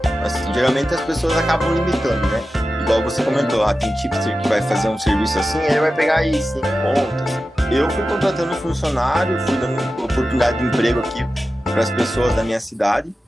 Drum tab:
HH |x-x-x-x-x-x-x-o-|x-x-x-x-x-x-x-x-|x-x-x-x-x-x-x-x-|x-x-x-x-x-x-x-x-|
SD |----o--o----oo--|----o-------o---|----o-------o-o-|---ooo------o-oo|
BD |o----o--------o-|o---------------|o---------------|o---------------|

HH |x-x-x-x-x-x-x-o-|
SD |----o-------o---|
BD |o----o--------o-|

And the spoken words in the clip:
assim, geralmente as pessoas acabam limitando, né? Igual você comentou, uhum. ah, tem tipster que vai fazer um serviço assim, ele vai pegar aí cinco contas. Eu fui contratando um funcionário, fui dando oportunidade de emprego aqui para as pessoas da minha cidade.